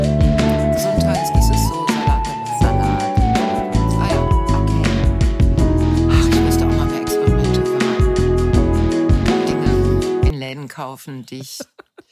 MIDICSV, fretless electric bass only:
0, 0, Header, 1, 3, 480
1, 0, Start_track
1, 0, Key_signature, 4, "major"
1, 0, Tempo, 740741
1, 1693, Time_signature, 4, 2, 24, 8
1, 6676, End_track
2, 0, Start_track
2, 0, Title_t, "Fretless electric bass"
2, 0, Program_c, 0, 35
2, 0, Note_on_c, 0, 38, 95
2, 468, Note_off_c, 0, 38, 0
2, 631, Note_on_c, 0, 40, 86
2, 721, Note_off_c, 0, 40, 0
2, 879, Note_on_c, 0, 33, 75
2, 1077, Note_off_c, 0, 33, 0
2, 1697, Note_on_c, 0, 31, 102
2, 1900, Note_off_c, 0, 31, 0
2, 2060, Note_on_c, 0, 33, 80
2, 2155, Note_off_c, 0, 33, 0
2, 2426, Note_on_c, 0, 33, 88
2, 2625, Note_off_c, 0, 33, 0
2, 2668, Note_on_c, 0, 28, 89
2, 2773, Note_off_c, 0, 28, 0
2, 2908, Note_on_c, 0, 32, 85
2, 3146, Note_off_c, 0, 32, 0
2, 3146, Note_on_c, 0, 30, 65
2, 3345, Note_off_c, 0, 30, 0
2, 3502, Note_on_c, 0, 29, 77
2, 3596, Note_off_c, 0, 29, 0
2, 3619, Note_on_c, 0, 28, 99
2, 4441, Note_off_c, 0, 28, 0
2, 4718, Note_on_c, 0, 35, 84
2, 4917, Note_off_c, 0, 35, 0
2, 5302, Note_on_c, 0, 28, 78
2, 5503, Note_off_c, 0, 28, 0
2, 5535, Note_on_c, 0, 28, 102
2, 5739, Note_off_c, 0, 28, 0
2, 5898, Note_on_c, 0, 30, 94
2, 5994, Note_off_c, 0, 30, 0
2, 6259, Note_on_c, 0, 30, 94
2, 6461, Note_off_c, 0, 30, 0
2, 6676, End_track
3, 0, Start_track
3, 0, Title_t, "Muted fretless electric bass strokes"
3, 499, Note_on_c, 9, 29, 40
3, 563, Note_off_c, 9, 29, 0
3, 744, Note_on_c, 9, 29, 38
3, 809, Note_off_c, 9, 29, 0
3, 2319, Note_on_c, 9, 29, 39
3, 2384, Note_off_c, 9, 29, 0
3, 2797, Note_on_c, 9, 29, 43
3, 2862, Note_off_c, 9, 29, 0
3, 4584, Note_on_c, 9, 29, 42
3, 4649, Note_off_c, 9, 29, 0
3, 6155, Note_on_c, 9, 29, 38
3, 6219, Note_off_c, 9, 29, 0
3, 6632, Note_on_c, 9, 29, 40
3, 6676, Note_off_c, 9, 29, 0
3, 6676, End_track
0, 0, End_of_file